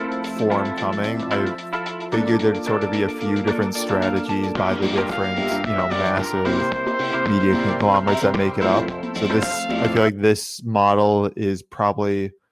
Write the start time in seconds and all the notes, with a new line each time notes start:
Already playing: F3 A3 C4 E4 F4 A4 C5 E5 A5
0.12 closed hi-hat
0.22 F3 A3 C4 C5, closed hi-hat
0.39 closed hi-hat
0.50 E4 F4 A4, closed hi-hat
0.65 closed hi-hat
0.78 closed hi-hat
0.92 closed hi-hat
1.04 A3 C4 E4 F4 D5, closed hi-hat
1.20 closed hi-hat
1.31 A3 C4 E4 F4 A4 C5, closed hi-hat
1.46 closed hi-hat
1.58 closed hi-hat
1.73 E4 F4 A4, closed hi-hat
1.86 closed hi-hat
2.00 closed hi-hat
2.12 A#3 D4 F4 A4 D5 D6, closed hi-hat
2.27 closed hi-hat
2.39 A#3 D4 F4 A4 D5, closed hi-hat
2.55 closed hi-hat
2.66 A#3 D4 A4, closed hi-hat
2.81 closed hi-hat
2.93 closed hi-hat
3.09 closed hi-hat
3.20 A#3 D4 F4 A4 F5, closed hi-hat
3.36 closed hi-hat
3.47 A#3 D4 F4 A4 D5, closed hi-hat
3.62 closed hi-hat
3.75 A#3 D4 F4 A4 D5 G5, closed hi-hat
3.89 A#3 D4 F4 A4 F5, closed hi-hat
4.02 F5, closed hi-hat
4.16 closed hi-hat
4.29 A#3 D4 F4 A4 D5 A5, closed hi-hat
4.43 closed hi-hat
4.55 G1 A#3 D4 F4 G4 A#4 D5 F5 A#5, kick, closed hi-hat, crash, high bongo, maracas
4.70 closed hi-hat, high conga, maracas
4.82 G2, open hi-hat, maracas
4.97 G2 D4 F4 G4 A#4, closed hi-hat, high bongo, maracas
5.09 F5, kick, snare, closed hi-hat, maracas
5.24 closed hi-hat, maracas
5.36 G2 A#3 D4 F4 G4 E5, open hi-hat, high conga, maracas
5.51 G2, muted clean electric guitar stroke, closed hi-hat, high bongo, maracas
5.64 A#3 D4 F4 G4 D5 E5, kick, closed hi-hat, maracas
5.78 muted clean electric guitar stroke, closed hi-hat, maracas
5.90 G2 D5, muted clean electric guitar stroke, open hi-hat, high bongo, maracas
6.06 G2, closed hi-hat, low conga, maracas
6.17 D4 F4 G4 A#4, kick, snare, closed hi-hat, maracas
6.33 maracas
6.45 C3 A#3 C4 E4 G4 A#4 C5 E5 C6, open hi-hat, high bongo, maracas
6.60 C3, closed hi-hat, maracas
6.71 C2 A#3 C4, kick, closed hi-hat, maracas
6.87 closed hi-hat, high bongo, high conga, maracas
6.99 C3, open hi-hat, maracas
7.13 C3 E4 G4 A#4 C5, closed hi-hat, maracas
7.26 C2, kick, snare, closed hi-hat, maracas
7.40 closed hi-hat, high bongo, maracas
7.52 C3 A#3 C4 E4 G4 D5, open hi-hat, high conga, maracas
7.67 C3, muted clean electric guitar stroke, closed hi-hat, maracas
7.80 C2 C4 E4 G4 C5, kick, closed hi-hat, high bongo, maracas
7.94 muted clean electric guitar stroke, closed hi-hat, maracas
8.07 C3 A#5, muted clean electric guitar stroke, open hi-hat, maracas
8.22 C3, closed hi-hat, low conga, maracas
8.34 C2 E4 G4 A#4 C5 G5, kick, snare, closed hi-hat, high bongo, maracas
8.49 maracas
8.61 F2 A3 C4 E4 F4 A4 C5 F5 E6, open hi-hat, maracas
8.76 F2, closed hi-hat, high bongo, maracas
8.87 F1 F3 A3 C4 C5, kick, closed hi-hat, maracas
9.03 closed hi-hat, high conga, maracas
9.15 F2, open hi-hat, maracas
9.30 F2 E4 F4 A4 C5, closed hi-hat, high bongo, maracas
9.42 F5, kick, snare, closed hi-hat, maracas
9.57 closed hi-hat, maracas
9.69 F2 A3 C4 E4 F4 D5, open hi-hat, high bongo, high conga, maracas
9.84 F2, muted clean electric guitar stroke, closed hi-hat, maracas
9.96 F1 A3 C4 E4 F4 C5 E5, kick, closed hi-hat, maracas